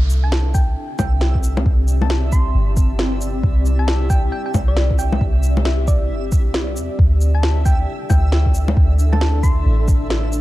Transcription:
Already playing: 808-style bass C2, ambient pad C4 D4 A4 E5, synth texture E4 E5
0.10 shaker
0.16 ambient pad G4
0.24 synth pluck A5
0.32 snare
0.49 ambient pad D5
0.54 synth pluck G5, kick, shaker
0.99 808-style bass C2, synth pluck G5, kick, low bongo, shaker
1.21 snare
1.35 kick
1.43 shaker
1.57 low bongo
1.66 808-style bass C2, kick
1.88 shaker
2.01 synth pluck A5, low bongo
2.10 snare
2.32 synth pluck C6, kick, shaker
2.55 808-style bass G1
2.77 kick, shaker
2.99 snare
3.21 shaker
3.43 808-style bass C2, kick
3.65 shaker
3.79 synth pluck A5
3.88 snare
4.10 synth pluck G5, kick, shaker
4.32 synth pluck G5
4.46 synth pluck G5
4.54 808-style bass C2, kick, low bongo, shaker
4.68 synth pluck D5
4.77 snare
4.90 kick
4.99 synth pluck G5, shaker
5.12 low bongo
5.21 808-style bass C2, kick
5.43 shaker
5.57 low bongo
5.65 synth pluck E5, snare
5.88 synth pluck D5, kick, shaker
6.10 808-style bass G1
6.32 808-style bass C2, kick, shaker
6.54 snare
6.77 808-style bass E2, shaker
6.99 808-style bass D2, ambient pad D4, kick
7.21 shaker
7.35 ambient pad A4, synth pluck A5
7.43 snare
7.65 synth pluck G5, kick, shaker
7.80 ambient pad D5
7.92 ambient pad E5
8.10 808-style bass D2, synth pluck G5, kick, low bongo, shaker
8.32 snare
8.46 kick
8.54 shaker
8.68 low bongo
8.77 808-style bass D2, kick
8.99 shaker
9.12 synth pluck A5, low bongo
9.21 snare
9.43 synth pluck C6, kick, shaker
9.66 808-style bass A1
9.88 kick, shaker
10.10 snare
10.32 shaker

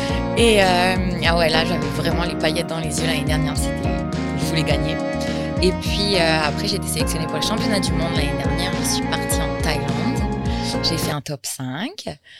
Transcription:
Already playing: grand piano C#3 A#3 G#4, cello C#4, analog synth pad A#4 F5 A#5 C6
0.09 fingered electric bass A#1, grand piano A#2 A#3 C4 A#4, steel-string acoustic guitar F3 C4 C#4 F4, kick, closed hi-hat
0.16 grand piano C#4
0.37 steel-string acoustic guitar F3 C4 C#4 F4, cello A#3, kick, closed hi-hat
0.52 fingered electric bass A#1, closed hi-hat
0.65 fingered electric bass A#1, steel-string acoustic guitar F3 C4 C#4 F4, cello A#3, snare, closed hi-hat
0.96 fingered electric bass C2, cello G#3, kick, closed hi-hat
1.11 closed hi-hat
1.24 fingered electric bass A#1, steel-string acoustic guitar F3 C4 C#4 F4, cello A#3, kick, closed hi-hat
1.53 fingered electric bass A#1, steel-string acoustic guitar A#2 F3 C4 C#4 F4, grand piano C#3 A#3 C5, closed hi-hat
1.68 closed hi-hat
1.82 fingered electric bass A#1, snare, closed hi-hat
1.97 steel-string acoustic guitar C4 C#4 F4, closed hi-hat
2.11 fingered electric bass D#2, steel-string acoustic guitar D#3 F#3 A#3 D#4 F4, grand piano D#3 F#3 D#4 F5, analog synth pad F#3 A#5 D#6, kick, closed hi-hat
2.26 closed hi-hat
2.40 closed hi-hat
2.68 steel-string acoustic guitar F#3 A#3 D#4 F4, closed hi-hat
2.84 fingered electric bass D#2, closed hi-hat
2.97 fingered electric bass D#2, steel-string acoustic guitar F#3 A#3 D#4 F4, snare, closed hi-hat
3.01 cello C4
3.27 fingered electric bass D#2, cello C4, kick, closed hi-hat
3.42 closed hi-hat
3.55 fingered electric bass D#2, steel-string acoustic guitar F#3 A#3 D#4 F4, kick, closed hi-hat
3.59 cello C#4
3.83 fingered electric bass D#2, steel-string acoustic guitar D#3 F#3 A#3 D#4 F4, grand piano F#3 D#4 F5, cello C#4, kick, closed hi-hat
3.99 closed hi-hat
4.13 fingered electric bass D#2, cello C4, snare, closed hi-hat
4.26 steel-string acoustic guitar A#3 D#4 F4, closed hi-hat
4.42 fingered electric bass D#2, grand piano D#3, cello C#4, analog synth pad C6, closed hi-hat
4.56 closed hi-hat
4.68 fingered electric bass D#2, steel-string acoustic guitar F#3 A#3 D#4 F4, grand piano D#4 F#4 D#5, kick, closed hi-hat
4.84 closed hi-hat
4.97 steel-string acoustic guitar F#3 A#3 D#4 F4, closed hi-hat
5.13 fingered electric bass D#2, closed hi-hat
5.26 fingered electric bass D#2, steel-string acoustic guitar F#3 A#3 D#4 F4, snare, closed hi-hat
5.57 fingered electric bass F2, cello D#4, kick, closed hi-hat
5.72 closed hi-hat
5.84 fingered electric bass D#2, steel-string acoustic guitar F#3 A#3 D#4 F4, cello D#4, kick, closed hi-hat
6.00 closed hi-hat
6.13 fingered electric bass D#2, steel-string acoustic guitar D#3 F#3 A#3 D#4 F4, grand piano F#3 D#4 F5, closed hi-hat
6.29 closed hi-hat
6.43 fingered electric bass D#2, snare, closed hi-hat
6.56 steel-string acoustic guitar A#3 D#4 F4
6.72 fingered electric bass D#2, closed hi-hat
6.86 closed hi-hat
6.99 fingered electric bass A#1, grand piano A#2 A#3 C#4 C5, steel-string acoustic guitar F3 C4 C#4 F4, violin section G#4 G#5, analog synth pad A#4 A#5, kick, closed hi-hat
7.28 steel-string acoustic guitar F3 C4 C#4 F4, closed hi-hat
7.43 fingered electric bass A#1, closed hi-hat
7.57 fingered electric bass A#1, steel-string acoustic guitar F3 C4 C#4 F4, cello C4, snare, closed hi-hat
7.87 fingered electric bass C2, cello C4, kick, closed hi-hat
8.02 closed hi-hat
8.15 fingered electric bass A#1, steel-string acoustic guitar F3 C4 C#4 F4, cello C#4, kick, closed hi-hat
8.44 fingered electric bass A#1, steel-string acoustic guitar A#2 F3 C4 C#4 F4, grand piano C#3 A#3 C5, cello C#4, kick, closed hi-hat
8.59 closed hi-hat
8.73 fingered electric bass A#1, cello C4, snare, closed hi-hat
8.88 steel-string acoustic guitar C4 C#4 F4, closed hi-hat
9.02 fingered electric bass A#1, cello C#4, closed hi-hat
9.17 closed hi-hat
9.30 fingered electric bass A#1, grand piano A#2 A#3 C#4 C#5, steel-string acoustic guitar F3 C4 C#4 F4, kick, closed hi-hat
9.58 steel-string acoustic guitar F3 C4 C#4 F4, kick, closed hi-hat
9.64 cello A#3
9.73 fingered electric bass A#1, closed hi-hat
9.87 fingered electric bass A#1, steel-string acoustic guitar F3 C4 C#4 F4, snare, closed hi-hat
9.93 cello A#3
10.17 fingered electric bass C2, cello G#3, kick, closed hi-hat
10.32 closed hi-hat
10.45 fingered electric bass A#1, steel-string acoustic guitar F3 C4 C#4 F4, kick, closed hi-hat
10.49 cello A#3
10.73 fingered electric bass A#1, steel-string acoustic guitar A#2 F3 C4 C#4 F4, grand piano C#3 A#3 C5, closed hi-hat
10.89 closed hi-hat
11.02 fingered electric bass A#1, snare, closed hi-hat

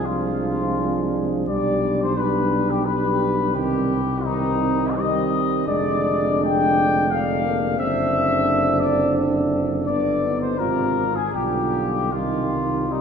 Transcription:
Already playing: tuba C2
0.05 trombone F3, euphonium G#3, french horn section D4, trumpet section F4
1.47 tuba B1, euphonium G3, trombone G3, french horn section D4, trumpet section D5
2.03 trumpet section C5
2.16 euphonium G3, trombone G3, french horn section D4, trumpet section B4
2.69 trumpet section G4
2.85 euphonium G3, trombone G3, french horn section D4, trumpet section B4
3.53 tuba C2, trombone D#3, euphonium G3, french horn section C4, trumpet section G4
4.23 trombone D#3, euphonium G3, french horn section C4, trumpet section D#4
4.96 trombone D#3, euphonium G3, french horn section C4, trumpet section D#5
5.66 tuba F1, trombone D3, euphonium G#3, french horn section D4, trumpet section D5
6.44 trumpet section G5
7.10 trombone D3, euphonium G#3, french horn section D4, trumpet section F5
7.45 euphonium A#3
7.78 tuba F#1, trombone D3, euphonium C4, french horn section D4, trumpet section E5
8.80 trumpet section D5
9.86 tuba G1, trombone D3, euphonium B3, french horn section D4, trumpet section D5
10.26 french horn section D#4
10.40 trumpet section C5
10.56 tuba G#1, trombone C3, euphonium C4, french horn section F4, trumpet section A#4
11.15 trumpet section G#4
11.32 tuba B1, trombone D3, euphonium G3, french horn section F4, trumpet section G4
12.11 tuba C2, trombone D#3, euphonium G3, french horn section D#4, trumpet section F4
12.88 euphonium G3, trombone G3, trumpet section D#4
12.93 french horn section D#4

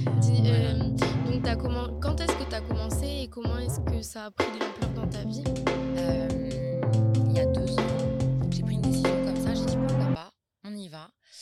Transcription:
Already playing: synth keys A2 C3 E3 A3 C4
0.07 808-style bass A2
0.17 synth keys E3
0.38 synth keys A3
0.60 808-style bass E2, synth keys C4
0.81 808-style bass A1
1.02 synth keys E3, snare
1.12 808-style bass E3
1.28 808-style bass A1
1.44 808-style bass D2
1.65 808-style bass D2
1.97 808-style bass E2
2.07 808-style bass D2
2.29 snare
2.71 808-style bass D2
2.92 808-style bass D2
3.45 808-style bass D2
3.66 808-style bass D3
3.76 808-style bass D2
3.87 808-style bass D2
4.40 snare
4.61 snare
4.82 808-style bass A1, synth keys C3, closed hi-hat
5.03 808-style bass A1, synth keys E3
5.14 closed hi-hat
5.24 synth keys A3
5.45 808-style bass A1, synth keys C4, closed hi-hat
5.56 closed hi-hat
5.67 synth keys C5, snare, closed hi-hat
5.98 closed hi-hat
6.09 808-style bass A1, synth keys A3
6.30 808-style bass A1, closed hi-hat
6.51 synth keys C3, closed hi-hat
6.72 synth keys E3
6.83 808-style bass A2
6.93 synth keys A3, closed hi-hat
7.14 synth keys C4, closed hi-hat
7.35 808-style bass E2, synth keys C5, closed hi-hat
7.57 808-style bass A1
7.67 closed hi-hat
7.78 synth keys A3, snare
7.88 808-style bass E3, closed hi-hat
7.99 closed hi-hat
8.04 808-style bass A1
8.20 808-style bass F1, synth keys C3, closed hi-hat, riser
8.41 808-style bass F1, synth keys F3
8.52 closed hi-hat
8.62 synth keys A3
8.73 808-style bass G1
8.83 808-style bass F1, synth keys C4, closed hi-hat
8.94 closed hi-hat
9.05 synth keys C5, snare, closed hi-hat
9.36 closed hi-hat
9.47 808-style bass F1, synth keys A3
9.68 808-style bass F1, closed hi-hat
9.89 synth keys C3, closed hi-hat
10.10 synth keys F3

